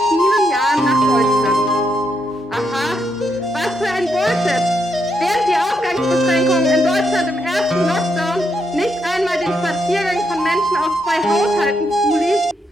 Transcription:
0.00 1.00 G#3 medium
0.00 0.18 A#5 loud
0.18 0.39 C6 medium
0.38 0.59 G#5 medium
0.60 0.81 A#5 medium
0.77 3.41 C3 medium
0.77 2.11 C6 loud
1.01 2.77 G#3 soft
1.23 2.99 C4 soft
1.45 3.21 D#4 soft
1.67 3.42 G#4 soft
2.53 5.13 A#2 medium
2.53 3.23 A#4 medium
3.21 3.41 C5 medium
3.41 4.08 F5 medium
4.07 4.30 D#5 medium
4.27 6.85 F3 medium
4.27 4.95 F5 medium
4.93 5.14 D#5 medium
5.13 5.80 G#5 medium
5.79 6.00 A#4 medium
5.97 7.71 C3 medium
5.97 6.67 C5 loud
6.65 6.88 D#5 medium
6.87 6.94 F5 medium
6.93 7.03 D#5 medium
7.01 7.25 F5 medium
7.53 7.75 D#5 medium
7.70 9.45 F3 medium
7.70 8.41 F5 medium
8.39 8.55 D#5 medium
8.53 8.63 G#5 medium
8.61 9.29 F5 medium
9.28 9.44 D#5 medium
9.42 12.09 F3 medium
9.42 9.51 G#5 medium
9.49 10.18 F5 medium
10.16 10.40 G#5 medium
10.38 11.06 C6 medium
11.04 11.17 A#5 medium
11.17 11.25 A#5 medium
11.23 12.51 G#3 medium
11.23 11.62 G#5 medium
11.90 12.12 G#5 medium
12.10 12.51 F5 medium

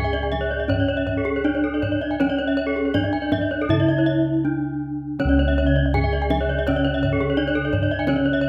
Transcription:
0.00 3.68 C#2 medium
0.00 1.41 C#4 medium
0.00 0.69 G#4 medium
0.04 0.14 E5 medium
0.13 0.23 D5 medium
0.13 kendang slap soft
0.23 0.32 G#5 medium
0.32 0.41 E5 medium
0.32 kendang high medium
0.41 0.51 C#5 medium
0.51 0.60 D5 medium
0.51 kendang slap soft
0.60 0.70 E5 medium
0.68 1.44 C#4 medium
0.68 0.79 C#5 medium
0.68 kendang low medium
0.80 0.89 D5 medium
0.88 0.98 C#5 medium
0.97 1.07 E5 medium
1.07 1.16 C#5 medium
1.07 kendang low medium
1.17 1.26 A4 medium
1.25 1.35 G#4 medium
1.25 kendang slap soft
1.36 1.45 C#5 medium
1.44 2.20 D4 loud
1.44 1.53 D4 soft
1.44 1.54 D5 medium
1.55 1.64 C#5 medium
1.64 1.73 A4 medium
1.64 kendang slap soft
1.74 1.83 D5 medium
1.82 1.92 C#5 medium
1.82 kendang high soft
1.82 kendang low medium
1.92 2.01 D5 medium
2.01 2.11 E5 medium
2.01 kendang slap soft
2.11 2.20 G#5 medium
2.20 4.41 C#4 medium
2.20 2.95 C#4 loud
2.20 2.29 C#5 medium
2.20 kendang high medium
2.30 2.39 D5 medium
2.39 2.48 C#5 medium
2.39 kendang slap soft
2.48 2.57 E5 medium
2.57 2.67 C#5 medium
2.67 2.76 A4 medium
2.76 2.85 G#4 medium
2.76 kendang slap soft
2.85 2.95 C#5 medium
2.94 3.03 D4 soft
2.94 3.70 D4 medium
2.94 3.04 D5 medium
2.94 kendang high medium
2.94 kendang low medium
3.04 3.13 E5 medium
3.13 3.23 G#5 medium
3.13 kendang slap soft
3.22 3.32 D5 medium
3.32 3.42 E5 medium
3.32 kendang high medium
3.32 kendang low medium
3.41 3.51 D5 medium
3.51 3.60 C#5 medium
3.51 kendang slap soft
3.61 3.70 A4 medium
3.69 5.90 C#3 medium
3.69 4.45 E4 medium
3.69 3.79 E5 loud
3.69 kendang low medium
3.80 3.89 D5 medium
3.88 3.98 E5 medium
3.88 kendang slap soft
3.98 4.08 C#5 medium
4.06 4.16 E5 medium
4.45 5.20 D4 medium
4.45 4.53 D4 medium
5.19 6.66 C#3 medium
5.19 7.34 C#4 medium
5.19 5.94 C#4 loud
5.19 5.29 C#5 medium
5.19 kendang high medium
5.25 8.48 C#2 medium
5.29 5.39 D5 medium
5.38 5.48 C#5 medium
5.38 kendang slap soft
5.48 5.57 E5 medium
5.58 5.67 C#5 medium
5.66 5.76 E5 medium
5.76 5.85 D5 medium
5.76 kendang slap soft
5.86 5.94 E5 medium
5.94 6.02 D4 soft
5.94 6.67 G#4 medium
5.94 6.03 G#5 loud
5.94 kendang high medium
5.94 kendang low medium
6.04 6.13 E5 medium
6.13 6.22 D5 medium
6.13 kendang slap soft
6.22 6.31 G#5 medium
6.30 6.40 E5 medium
6.30 kendang high medium
6.41 6.49 C#5 medium
6.49 6.58 D5 medium
6.49 kendang slap soft
6.59 6.67 E5 medium
6.67 8.07 C#3 medium
6.67 7.38 C#4 loud
6.67 6.76 C#5 medium
6.67 kendang low medium
6.76 6.85 D5 medium
6.85 6.93 C#5 medium
6.85 kendang slap soft
6.94 7.03 E5 medium
7.03 7.11 C#5 medium
7.03 kendang low medium
7.13 7.21 A4 medium
7.20 7.29 G#4 medium
7.20 kendang slap soft
7.30 7.38 C#5 medium
7.37 8.07 D4 medium
7.37 7.47 D4 soft
7.37 7.46 D5 medium
7.47 7.56 C#5 medium
7.55 7.64 A4 medium
7.55 kendang slap soft
7.65 7.73 D5 medium
7.73 7.81 C#5 medium
7.73 kendang low medium
7.83 7.91 D5 medium
7.91 7.99 E5 medium
7.91 kendang slap soft
7.99 8.07 G#5 medium
8.07 8.48 C#3 medium
8.07 8.48 C#4 medium
8.07 8.48 C#4 loud
8.07 8.16 C#5 medium
8.07 kendang high medium
8.16 8.24 D5 medium
8.25 8.34 C#5 medium
8.25 kendang slap soft
8.33 8.42 E5 medium
8.41 8.48 C#5 medium

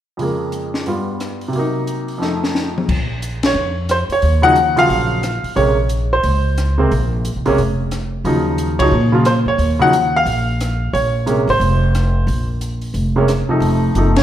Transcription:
0.17 0.85 F2 soft
0.17 0.86 C#3 soft
0.17 0.87 G#3 soft
0.17 open hi-hat soft
0.22 0.88 A#3 soft
0.52 closed hi-hat soft
0.74 snare soft
0.86 1.54 G2 soft
0.86 1.54 G3 soft
0.86 1.54 B3 soft
0.86 1.55 F4 soft
0.86 open hi-hat soft
1.20 cross-stick medium
1.20 closed hi-hat soft
1.41 open hi-hat soft
1.48 2.18 C3 medium
1.48 2.20 F#3 soft
1.53 2.22 A#3 soft
1.53 open hi-hat soft
1.59 2.21 D#4 soft
1.87 closed hi-hat soft
2.08 open hi-hat soft
2.18 2.87 F2 soft
2.18 2.88 F3 soft
2.18 2.88 A3 soft
2.18 snare soft
2.22 2.89 D#4 soft
2.44 snare soft
2.55 snare soft
2.78 mid tom medium
2.89 3.52 A#1 medium
2.89 kick medium
2.89 crash medium
3.22 closed hi-hat soft
3.43 3.76 C#5 medium
3.43 snare medium
3.43 ride medium
3.54 4.05 F2 medium
3.89 3.96 C5 medium
3.89 cross-stick medium
3.89 closed hi-hat medium
4.09 4.42 C#5 medium
4.09 muted upright bass stroke soft
4.09 open hi-hat soft
4.22 4.86 D#2 medium
4.22 open hi-hat soft
4.42 4.54 C#3 medium
4.42 4.54 F3 medium
4.42 4.55 F#3 medium
4.42 4.55 D#4 medium
4.42 4.75 F#5 loud
4.56 closed hi-hat soft
4.76 5.20 C#3 medium
4.76 5.21 F3 soft
4.76 5.21 F#3 soft
4.76 5.21 F4 medium
4.76 5.54 F5 loud
4.76 open hi-hat soft
4.89 5.40 A#1 medium
4.89 open hi-hat soft
5.23 cross-stick medium
5.23 closed hi-hat soft
5.43 muted upright bass stroke soft
5.43 open hi-hat soft
5.56 6.20 A#1 medium
5.56 5.75 C3 medium
5.56 5.76 G#3 soft
5.56 5.76 A#3 soft
5.56 5.76 C#4 medium
5.56 5.88 C#5 medium
5.56 open hi-hat soft
5.89 closed hi-hat soft
6.13 7.09 C5 medium
6.23 6.88 C#2 medium
6.23 open hi-hat soft
6.58 cross-stick medium
6.58 closed hi-hat soft
6.78 6.90 C3 medium
6.78 6.90 G#3 soft
6.78 6.90 A#3 medium
6.78 6.90 C4 medium
6.91 7.33 A#1 medium
6.91 open hi-hat soft
7.25 closed hi-hat soft
7.36 7.46 C2 medium
7.46 7.58 B1 medium
7.46 7.57 C3 medium
7.46 7.57 G#3 medium
7.46 7.58 A#3 medium
7.46 7.58 C#4 medium
7.46 open hi-hat soft
7.58 8.22 F1 medium
7.58 open hi-hat soft
7.91 cross-stick medium
7.91 closed hi-hat soft
8.25 8.89 D#2 medium
8.25 8.76 C#3 medium
8.25 8.76 F3 soft
8.25 8.77 F#3 soft
8.25 8.77 D#4 medium
8.25 open hi-hat soft
8.58 closed hi-hat soft
8.79 8.92 C#3 medium
8.79 8.92 F3 medium
8.79 8.92 F#3 medium
8.79 8.93 D#4 medium
8.79 9.11 C#5 loud
8.79 kick medium
8.79 ride medium
8.91 9.43 A#2 medium
9.12 9.24 C#3 medium
9.12 9.25 F3 medium
9.12 9.25 F#3 medium
9.12 9.26 F4 medium
9.25 9.31 C5 medium
9.25 cross-stick medium
9.25 closed hi-hat soft
9.46 9.58 F2 medium
9.46 9.82 C#5 medium
9.58 10.23 D#2 medium
9.58 open hi-hat soft
9.79 9.92 C#3 medium
9.79 9.92 F3 medium
9.79 9.92 F#3 medium
9.79 9.92 D#4 medium
9.79 10.16 F#5 loud
9.93 closed hi-hat soft
10.16 10.91 F5 medium
10.26 10.90 A#1 medium
10.26 open hi-hat soft
10.61 cross-stick medium
10.61 closed hi-hat soft
10.93 11.45 A#1 medium
10.93 11.25 C#5 medium
10.93 open hi-hat soft
11.26 11.46 C3 medium
11.26 11.46 G#3 soft
11.26 11.46 A#3 soft
11.26 11.47 C#4 medium
11.26 closed hi-hat soft
11.47 11.59 G#1 medium
11.47 12.46 C5 medium
11.47 open hi-hat soft
11.60 12.24 F1 medium
11.60 open hi-hat soft
11.95 cross-stick medium
11.95 closed hi-hat soft
12.27 12.91 A#1 medium
12.27 open hi-hat soft
12.61 closed hi-hat medium
12.81 open hi-hat soft
12.94 13.45 F1 medium
12.94 open hi-hat soft
13.16 13.28 C3 medium
13.16 13.28 G#3 medium
13.16 13.28 A#3 medium
13.16 13.29 C#4 medium
13.28 cross-stick medium
13.28 closed hi-hat soft
13.48 13.93 C3 medium
13.48 13.93 F3 soft
13.48 13.94 A3 soft
13.48 13.94 D#4 medium
13.48 muted upright bass stroke soft
13.60 13.93 F1 medium
13.60 open hi-hat soft
13.95 14.22 F#1 medium
13.95 14.15 C3 soft
13.95 14.15 F3 soft
13.95 14.16 A3 soft
13.95 14.16 D#4 medium
13.95 closed hi-hat soft
14.16 14.22 C#5 medium
14.16 snare medium
14.16 ride medium

